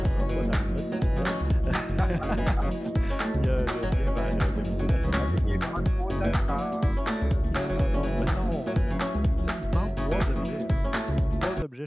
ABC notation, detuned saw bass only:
X:1
M:4/4
L:1/16
Q:"Swing 16ths" 1/4=124
K:F#dor
V:1 name="Detuned saw bass" clef=bass
F,,,2 F,,,3 F,,, z2 F,,, z2 C,,3 z F,,,- | F,,,2 F,,,3 F,,, z2 F,,, z2 C,,3 z F,,,- | F,,,2 F,,,3 F,,,3 C,,3 F,,3 z F,,, | z2 F,,,3 F,,, z2 F,,, z2 C,,3 z F,,,- |
F,,,2 F,,,3 F,,, z2 F,,, z2 C,,3 z F,,,- | F,,,2 F,,,3 F,,, z2 F,,, z2 C,,3 z F,,, |]